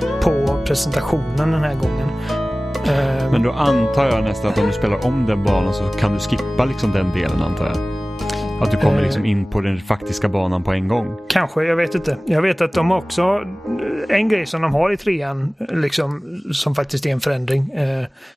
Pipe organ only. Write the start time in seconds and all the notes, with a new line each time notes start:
Already playing: A4 F#5 C#6
1.83 C#5 B5
5.48 G#4 D#5 C6 D#6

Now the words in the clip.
på presentationen den här gången. Eh, Men då antar jag nästan att om du spelar om den banan så kan du skippa liksom den delen antar jag. Att du kommer liksom in på den faktiska banan på en gång. Kanske, jag vet inte. Jag vet att de också, en grej som de har i trean, liksom, som faktiskt är en förändring, eh,